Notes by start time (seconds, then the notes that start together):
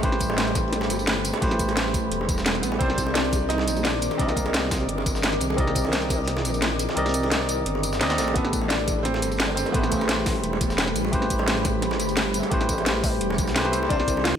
Already playing: G3 A3 G4 A4 B4 C5 B5
0.02 A1 A3 G4 B4 C5, kick, closed hi-hat
0.12 snare
0.21 kick, closed hi-hat, tambourine
0.30 high bongo
0.38 snare, closed hi-hat, tambourine
0.47 closed hi-hat
0.55 kick, snare, closed hi-hat, tambourine, high bongo
0.73 snare, closed hi-hat
0.81 snare, high bongo
0.90 G1, closed hi-hat, tambourine
0.99 closed hi-hat, tambourine
1.07 snare, closed hi-hat, tambourine, high bongo
1.25 closed hi-hat, tambourine
1.33 closed hi-hat, high bongo
1.40 A1 A3 G4 B4 C5, kick, closed hi-hat
1.51 snare, closed hi-hat
1.59 kick, closed hi-hat, tambourine
1.69 closed hi-hat, high bongo
1.77 snare, closed hi-hat, tambourine
1.86 snare
1.94 kick, closed hi-hat, tambourine
2.11 E1, closed hi-hat
2.21 high bongo
2.29 kick, closed hi-hat, tambourine
2.38 snare, tambourine
2.46 snare, closed hi-hat, tambourine, high bongo
2.55 C4, snare, closed hi-hat
2.62 A1 B3, closed hi-hat, tambourine
2.72 high bongo
2.79 C2 D#3 C4 A#4 C5 D5 D6, kick, closed hi-hat
2.90 snare
2.98 kick, closed hi-hat, tambourine
3.06 high bongo
3.14 D4, snare, closed hi-hat, tambourine
3.25 closed hi-hat
3.32 kick, closed hi-hat, tambourine, high bongo
3.49 D#4, snare, closed hi-hat
3.58 snare, high bongo
3.67 A#1, closed hi-hat, tambourine
3.77 closed hi-hat, tambourine
3.83 D4, snare, closed hi-hat, tambourine, high bongo
4.02 closed hi-hat, tambourine
4.11 closed hi-hat, high bongo
4.18 C2 C4 D4 A#4 D5 D#5, kick, closed hi-hat
4.28 snare, closed hi-hat
4.35 A#3, kick, closed hi-hat, tambourine
4.46 closed hi-hat, high bongo
4.54 snare, closed hi-hat, tambourine
4.63 snare
4.71 kick, snare, closed hi-hat, tambourine
4.80 closed hi-hat
4.88 G1, closed hi-hat
4.98 high bongo
5.06 kick, closed hi-hat, tambourine
5.15 snare, tambourine
5.23 snare, closed hi-hat, tambourine, high bongo
5.32 snare, closed hi-hat
5.41 C2, closed hi-hat, tambourine
5.50 high bongo
5.57 C2 C4 A#4 D5 D#5, kick, closed hi-hat
5.67 snare
5.75 kick, closed hi-hat, tambourine
5.85 high bongo
5.93 snare, closed hi-hat, tambourine
6.02 closed hi-hat
6.10 kick, snare, closed hi-hat, tambourine, high bongo
6.28 snare, closed hi-hat
6.37 snare, high bongo
6.45 A#1, closed hi-hat, tambourine
6.54 closed hi-hat, tambourine
6.62 snare, closed hi-hat, tambourine, high bongo
6.79 closed hi-hat, tambourine
6.89 snare, high bongo
6.95 C2 C4 A#4 D5 D#5, closed hi-hat
7.06 snare, closed hi-hat
7.14 closed hi-hat, tambourine
7.23 closed hi-hat, high bongo
7.32 snare, closed hi-hat, tambourine
7.41 snare
7.49 closed hi-hat, tambourine
7.66 G1, closed hi-hat
7.75 high bongo
7.83 closed hi-hat, tambourine
7.93 snare, tambourine
8.00 D#2 C4 A#4 D5 D#5, snare, closed hi-hat, tambourine, high bongo
8.09 C4 A#4 D5 D#5, snare, closed hi-hat
8.17 A#1 A3, snare, closed hi-hat, tambourine
8.28 closed hi-hat, high bongo
8.34 A1 G3 A3 B3 G4 A4 B4 B5, kick, closed hi-hat
8.45 snare
8.53 kick, closed hi-hat, tambourine
8.61 high bongo
8.68 D4, snare, closed hi-hat, tambourine
8.79 closed hi-hat
8.87 kick, closed hi-hat, tambourine, high bongo
9.03 C4, snare, closed hi-hat
9.14 snare, high bongo
9.22 G1, closed hi-hat, tambourine
9.32 closed hi-hat, tambourine
9.40 snare, closed hi-hat, tambourine, high bongo
9.55 C4, closed hi-hat, tambourine
9.66 closed hi-hat, high bongo
9.72 A1 A3 B3 G4 B4 C5, kick, closed hi-hat
9.83 snare, closed hi-hat
9.89 A3, kick, closed hi-hat, tambourine
10.01 closed hi-hat, high bongo
10.09 snare, closed hi-hat, tambourine
10.18 snare
10.26 kick, snare, closed hi-hat, open hi-hat, tambourine
10.36 closed hi-hat
10.43 E1, closed hi-hat
10.53 high bongo
10.61 kick, closed hi-hat, tambourine
10.70 snare, tambourine
10.78 snare, closed hi-hat, tambourine, high bongo
10.87 snare, closed hi-hat
10.95 A1, closed hi-hat, tambourine
11.05 high bongo
11.11 A1 A3 G4 B4 C5, kick, closed hi-hat
11.22 snare
11.30 kick, closed hi-hat, tambourine
11.39 high bongo
11.48 snare, closed hi-hat, tambourine
11.57 closed hi-hat
11.65 kick, snare, closed hi-hat, tambourine, high bongo
11.82 snare, closed hi-hat
11.91 snare, high bongo
11.99 G1, closed hi-hat, tambourine
12.09 closed hi-hat, tambourine
12.17 snare, closed hi-hat, tambourine, high bongo
12.34 closed hi-hat, tambourine
12.43 closed hi-hat, high bongo
12.50 A1 A3 G4 B4 C5, kick, closed hi-hat
12.61 snare, closed hi-hat
12.69 kick, closed hi-hat, tambourine
12.78 closed hi-hat, high bongo
12.86 snare, closed hi-hat, tambourine
12.95 snare
13.04 kick, closed hi-hat, open hi-hat, tambourine
13.21 E1, closed hi-hat
13.30 high bongo
13.38 B1, kick, closed hi-hat, tambourine
13.47 snare, tambourine
13.55 A3 G4 B4 C5, snare, closed hi-hat, tambourine, high bongo
13.64 A3 G4 B4 C5, snare, closed hi-hat
13.72 C2 C4, closed hi-hat, tambourine
13.83 high bongo
13.89 C2 D#3 C4 D4 A#4 C5 D5 D6, kick, closed hi-hat
14.00 snare
14.08 kick, closed hi-hat, tambourine
14.17 high bongo
14.24 F4, snare, closed hi-hat, tambourine